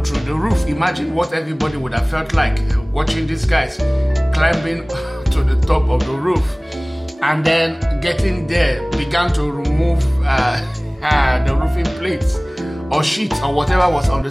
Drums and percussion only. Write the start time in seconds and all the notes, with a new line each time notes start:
0.14 snare, closed hi-hat
0.51 kick, closed hi-hat, shaker
0.87 closed hi-hat
1.23 closed hi-hat, shaker
1.60 snare, closed hi-hat
1.97 kick, shaker
2.34 kick, closed hi-hat
2.70 kick, shaker
3.07 snare, closed hi-hat
3.43 kick, closed hi-hat, shaker
3.80 closed hi-hat
4.16 closed hi-hat, shaker
4.53 snare, closed hi-hat
4.89 shaker
5.26 kick, closed hi-hat
5.62 kick, shaker
6.00 snare, closed hi-hat
6.36 kick, snare, closed hi-hat, shaker
6.72 closed hi-hat
7.08 closed hi-hat, shaker
7.46 snare, closed hi-hat
7.82 kick, shaker
8.19 kick, closed hi-hat
8.55 kick, shaker
8.92 snare, closed hi-hat
9.28 kick, closed hi-hat, shaker
9.65 closed hi-hat
10.01 closed hi-hat, shaker
10.38 snare, closed hi-hat
10.74 shaker
11.11 kick, closed hi-hat
11.48 kick, shaker
11.85 snare, closed hi-hat
12.21 kick, closed hi-hat, shaker
12.57 closed hi-hat
12.93 closed hi-hat, shaker
13.30 snare, closed hi-hat
13.67 kick, shaker
14.04 kick, closed hi-hat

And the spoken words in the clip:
through the roof. Imagine what everybody would have felt like uh, watching these guys climbing to the top of the roof and then getting there began to remove uh, uh, the roofing plates or sheets or whatever was on the